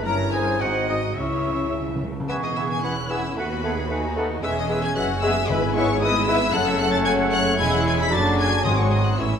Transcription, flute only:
0.07 0.32 C#5 medium
0.34 0.60 C5 medium
0.61 0.88 C5 medium
0.90 1.17 F#4 medium
1.18 1.74 E4 medium
2.30 2.85 C#6 medium
2.84 3.40 B5 medium
3.38 3.64 F#5 medium
3.64 3.70 A5 medium
3.91 4.17 G#5 medium
4.18 4.24 A5 medium
4.45 5.48 G#5 medium
5.51 6.04 G#5 medium
6.03 6.55 B5 medium
6.54 7.09 A5 medium
7.07 7.58 F#5 medium
7.59 8.13 B5 loud
8.12 8.66 A5 medium
8.65 9.00 G#5 medium
9.19 9.39 C#5 medium

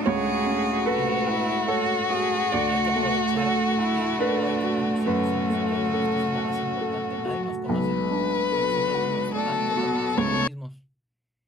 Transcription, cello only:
0.06 0.88 G#4 medium
0.86 1.28 F#4 medium
1.27 1.69 E4 medium
1.68 2.10 F#4 medium
2.10 2.55 G#4 medium
2.53 3.35 F#4 medium
3.36 3.77 F#4 medium
3.78 4.21 E4 medium
4.20 5.06 D4 medium
5.07 7.22 C#4 medium
7.70 8.54 G#3 medium
8.52 8.93 F#3 soft
8.94 9.37 G#3 medium
9.36 9.78 A3 medium
9.77 10.16 B3 medium
10.17 10.48 A3 medium

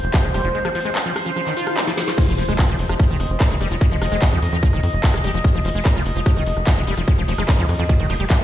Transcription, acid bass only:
0.14 0.21 F3 medium
0.24 0.29 G#3 medium
0.34 0.42 G3 medium
0.44 0.49 F3 medium
0.55 0.60 G#3 medium
0.65 0.70 F3 loud
0.75 0.80 F3 medium
0.85 0.90 G#3 loud
0.96 0.98 G3 medium
1.06 1.13 F3 loud
1.26 1.31 F3 medium
1.36 1.41 F3 medium
1.47 1.54 D#3 medium
1.57 1.79 F4 medium
1.77 1.84 F3 loud
1.87 1.92 F3 loud
1.98 2.02 F3 medium
2.08 2.13 F3 medium
2.18 2.23 G#3 medium
2.28 2.33 F3 loud
2.38 2.43 F3 medium
2.49 2.53 G#3 loud
2.59 2.62 G3 medium
2.69 2.76 F3 loud
2.89 2.94 F3 medium
3.00 3.04 F3 medium
3.10 3.17 D#3 medium
3.40 3.48 F3 medium
3.51 3.55 G#3 medium
3.61 3.68 G3 medium
3.71 3.76 F3 medium
3.81 3.86 G#3 medium
3.91 3.96 F3 loud
4.02 4.06 F3 medium
4.12 4.17 G#3 loud
4.22 4.25 G3 medium
4.32 4.40 F3 loud
4.53 4.57 F3 medium
4.63 4.68 F3 medium
4.73 4.80 D#3 medium
5.04 5.11 F3 medium
5.14 5.19 G#3 medium
5.24 5.31 G3 medium
5.34 5.39 F3 medium
5.44 5.49 G#3 medium
5.55 5.60 F3 loud
5.65 5.70 F3 medium
5.75 5.80 G#3 loud
5.85 5.88 G3 medium
5.95 6.03 F3 loud
6.16 6.21 F3 medium
6.26 6.31 F3 medium
6.36 6.44 D#3 medium
6.67 6.74 F3 medium
6.77 6.82 G#3 medium
6.87 6.95 G3 medium
6.98 7.02 F3 medium
7.08 7.13 G#3 medium
7.18 7.23 F3 loud
7.28 7.33 F3 medium
7.38 7.43 G#3 loud
7.49 7.51 G3 medium
7.59 7.66 F3 loud
7.79 7.84 F3 medium
7.89 7.94 F3 medium
8.00 8.07 D#3 medium
8.10 8.15 F3 medium
8.20 8.25 G3 medium
8.30 8.42 F3 loud
8.40 8.44 F4 medium

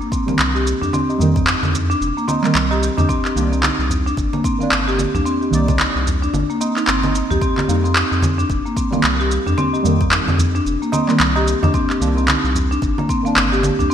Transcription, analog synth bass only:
0.39 0.74 C2 medium
0.82 0.89 F2 medium
1.20 1.55 F2 loud
1.63 1.95 F2 medium
2.01 2.12 F1 medium
2.55 2.90 C2 loud
2.98 3.06 F2 medium
3.36 3.71 C2 medium
3.79 4.12 C2 medium
4.17 4.28 G1 medium
4.71 5.06 G1 medium
5.14 5.22 C2 medium
5.52 5.87 C2 medium
5.95 6.28 C2 medium
6.33 6.44 G1 medium
6.88 7.23 G1 medium
7.31 7.38 C2 medium
7.69 8.04 F2 medium
8.12 8.44 F2 medium
8.49 8.61 F1 medium
9.04 9.39 C2 medium
9.46 9.54 F2 medium
9.85 10.20 F2 medium
10.28 10.60 F2 medium
10.66 10.77 F1 medium
11.20 11.55 C2 loud
11.63 11.71 F2 medium
12.01 12.36 C2 loud
12.44 12.77 C2 medium
12.82 12.93 G1 medium
13.36 13.71 G1 loud
13.79 13.87 C2 medium

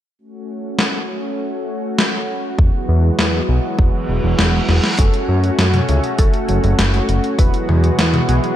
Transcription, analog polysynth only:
4.99 5.85 A3 medium
4.99 5.85 C#4 medium
4.99 5.85 F#4 medium
4.99 5.85 A4 medium
5.89 6.14 A3 medium
5.89 6.14 C#4 medium
5.89 6.14 F#4 medium
5.89 6.14 G#4 medium
6.19 7.35 A3 medium
6.19 7.35 C#4 medium
6.19 7.35 F#4 medium
6.19 7.35 A4 loud
7.39 8.25 B3 medium
7.39 8.25 E4 medium
7.39 8.25 F#4 medium
7.39 8.25 B4 loud
8.28 8.56 B3 loud
8.28 8.56 E4 medium
8.28 8.56 F#4 medium
8.28 8.56 G#4 loud

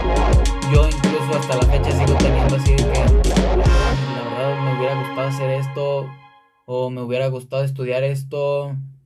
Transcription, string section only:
0.00 3.64 C#4 medium
0.00 3.66 A#4 medium
0.00 3.65 G#5 medium
0.00 3.65 C6 medium
3.65 5.94 C#4 medium
3.75 5.94 A#4 medium
4.13 6.23 G#5 medium
4.20 6.23 C6 medium

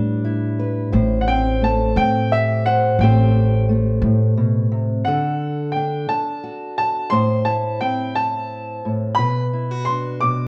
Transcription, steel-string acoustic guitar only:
0.00 0.91 A2 medium
0.00 1.61 G3 medium
0.00 0.90 D4 medium
0.00 0.58 B4 medium
0.25 2.31 E4 medium
0.60 0.90 B4 medium
0.92 2.99 A2 medium
0.92 2.65 C5 medium
1.28 1.96 C4 medium
1.62 3.01 A3 medium
1.97 3.00 C4 medium
2.33 2.97 G4 medium
2.67 2.96 C5 medium
3.01 4.02 A2 medium
3.01 3.68 A3 medium
3.01 3.35 C4 medium
3.01 5.03 G4 medium
3.01 5.04 C5 medium
3.69 5.02 A3 medium
4.03 4.37 A2 medium
4.37 4.71 B2 medium
4.72 5.06 C3 medium
5.07 6.09 D3 medium
5.07 7.12 A4 medium
5.76 7.09 D4 medium
6.10 muted steel-string acoustic guitar stroke medium
6.44 7.08 F#4 medium
7.11 8.83 A2 medium
7.11 9.14 C5 medium
7.45 9.18 E4 medium
7.81 9.18 C4 medium
8.85 9.17 A2 medium
9.18 10.21 B2 medium
9.18 10.47 B4 medium
9.53 9.71 E4 medium
9.71 10.47 F#4 soft
9.89 10.47 D4 soft
10.22 10.47 B2 medium

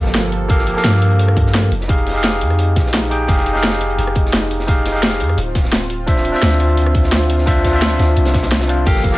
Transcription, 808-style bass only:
0.00 0.74 G1 medium
0.84 1.70 G2 loud
1.71 2.43 F1 loud
2.41 2.78 F2 medium
2.76 3.27 A#1 medium
3.29 3.97 F1 loud
3.98 5.22 F1 medium
5.20 5.36 F2 medium
5.38 6.32 D1 medium
6.42 7.98 D2 loud
7.99 8.15 D2 medium
8.17 8.85 C2 loud
8.87 9.17 G1 loud

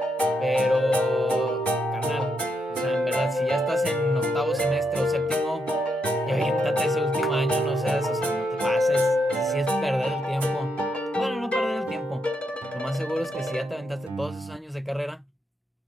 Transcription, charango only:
0.01 0.19 A#4 soft
0.01 0.18 D#5 soft
0.01 0.19 A#5 soft
0.19 0.56 G4 medium
0.19 0.54 A#4 medium
0.19 0.54 D#5 medium
0.19 0.53 G5 medium
0.19 0.55 A#5 medium
0.54 0.74 A#4 medium
0.54 0.74 D#5 medium
0.54 0.74 G5 medium
0.54 0.74 A#5 medium
0.75 0.92 A#4 soft
0.75 0.92 D#5 soft
0.75 0.92 A#5 medium
0.92 1.29 G4 medium
0.92 1.29 A#4 medium
0.92 1.29 D#5 medium
0.92 1.28 G5 medium
0.92 1.30 A#5 medium
1.29 1.47 A#4 medium
1.29 1.47 D#5 medium
1.29 1.48 G5 medium
1.29 1.46 A#5 medium
1.47 1.65 A#4 soft
1.47 1.65 D#5 soft
1.47 1.65 A#5 medium
1.66 2.03 G4 medium
1.66 2.01 A#4 medium
1.66 2.01 D#5 medium
1.66 2.01 G5 medium
1.66 2.02 A#5 medium
2.02 2.20 A#4 medium
2.02 2.20 D#5 medium
2.02 2.21 G5 medium
2.02 2.19 A#5 medium
2.20 2.39 A#4 soft
2.20 2.39 D#5 medium
2.20 2.39 A#5 medium
2.39 2.75 A4 medium
2.39 2.75 C5 medium
2.39 2.76 F5 medium
2.76 2.94 A4 medium
2.76 2.94 C5 medium
2.76 2.93 F5 medium
2.94 3.11 C5 soft
2.94 3.11 F5 medium
3.11 3.47 A4 medium
3.11 3.48 C5 medium
3.11 3.48 F5 medium
3.48 3.67 A4 medium
3.48 3.67 C5 medium
3.48 3.66 F5 medium
3.67 3.86 C5 soft
3.67 3.85 F5 medium
3.86 4.21 A#4 medium
3.86 4.22 D5 medium
3.86 4.22 F5 medium
4.22 4.40 A#4 medium
4.22 4.40 D5 medium
4.22 4.39 F5 medium
4.40 4.58 D5 soft
4.40 4.58 F5 medium
4.59 4.93 A#4 medium
4.59 4.94 D5 medium
4.59 4.94 F5 medium
4.94 5.13 A#4 medium
4.94 5.13 D5 medium
4.94 5.12 F5 medium
5.13 5.30 D5 soft
5.13 5.30 F5 medium
5.30 5.67 G4 medium
5.30 5.66 A#4 medium
5.30 5.67 D#5 medium
5.30 5.66 G5 medium
5.30 5.68 A#5 medium
5.67 5.85 A#4 medium
5.67 5.85 D#5 medium
5.67 5.86 G5 medium
5.67 5.84 A#5 medium
5.86 6.04 A#4 soft
5.86 6.04 D#5 soft
5.86 6.04 A#5 medium
6.04 6.40 G4 medium
6.04 6.40 A#4 medium
6.04 6.40 D#5 medium
6.04 6.39 G5 medium
6.04 6.40 A#5 medium
6.40 6.59 A#4 medium
6.40 6.57 D#5 medium
6.40 6.58 G5 medium
6.40 6.57 A#5 medium
6.58 6.75 A#4 soft
6.58 6.76 D#5 soft
6.58 6.75 A#5 medium
6.76 7.13 G4 medium
6.76 7.12 A#4 medium
6.76 7.13 D#5 medium
6.76 7.11 G5 medium
6.76 7.13 A#5 medium
7.13 7.32 A#4 medium
7.13 7.31 D#5 medium
7.13 7.31 G5 medium
7.13 7.30 A#5 medium
7.31 7.48 A#4 soft
7.31 7.48 D#5 soft
7.31 7.48 A#5 medium
7.49 7.86 G4 medium
7.49 7.86 A#4 medium
7.49 7.86 D#5 medium
7.49 7.85 G5 medium
7.49 7.86 A#5 medium
7.87 8.05 A#4 medium
7.87 8.04 D#5 medium
7.87 8.04 G5 medium
7.87 8.03 A#5 medium
8.04 8.21 A#4 soft
8.04 8.23 D#5 soft
8.04 8.22 A#5 medium
8.22 8.57 A4 medium
8.22 8.58 C5 medium
8.22 8.59 F5 medium
8.58 8.77 A4 medium
8.58 8.77 C5 medium
8.58 8.76 F5 medium
8.77 8.93 C5 soft
8.77 8.93 F5 medium
8.94 9.28 A4 medium
8.94 9.29 C5 medium
8.94 9.29 F5 medium
9.29 9.49 A4 medium
9.29 9.48 C5 medium
9.29 9.47 F5 medium
9.48 9.66 C5 soft
9.48 9.66 F5 medium
9.67 10.04 G4 medium
9.67 10.02 A#4 medium
9.67 10.02 D5 medium
9.67 10.01 G5 medium
9.67 10.02 A#5 medium
10.03 10.22 A#4 medium
10.03 10.22 D5 medium
10.03 10.22 G5 medium
10.03 10.22 A#5 medium
10.23 10.41 A#4 soft
10.23 10.41 D5 soft
10.23 10.41 A#5 soft
10.41 10.78 G4 medium
10.41 10.77 A#4 medium
10.41 10.77 D5 medium
10.41 10.76 G5 medium
10.41 10.78 A#5 medium
10.77 10.95 A#4 medium
10.77 10.94 D5 medium
10.77 10.96 G5 medium
10.77 10.93 A#5 medium
10.95 11.13 A#4 soft
10.95 11.14 D5 medium
10.95 11.13 A#5 medium
11.14 11.48 G4 medium
11.14 11.52 A#4 medium
11.51 12.20 G4 medium
11.51 12.26 C5 medium
12.24 12.31 A#4 medium
12.24 12.31 D5 medium
12.34 12.39 D5 medium
12.41 12.47 D5 medium
12.48 12.54 D5 medium
12.56 12.62 D5 medium
12.64 12.70 D5 medium
12.71 12.77 D5 medium
12.80 12.85 D5 soft
12.87 12.92 D5 medium
12.95 12.99 D5 soft
13.00 13.06 D5 medium
13.09 13.15 D5 soft
13.16 13.22 D5 medium
13.24 13.30 D5 soft
13.32 13.37 D5 medium
13.39 13.44 D5 medium
13.47 13.52 D5 medium
13.54 13.59 D5 medium

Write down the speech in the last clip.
pero carnal, o sea, en verdad, si ya estás en octavo semestre o séptimo, ya aviéntate ese último año, no seas, o sea, no te pases, eso sí es perder el tiempo. Bueno, no perder el tiempo. Lo más seguro es que si ya te aventaste todos esos años de carrera,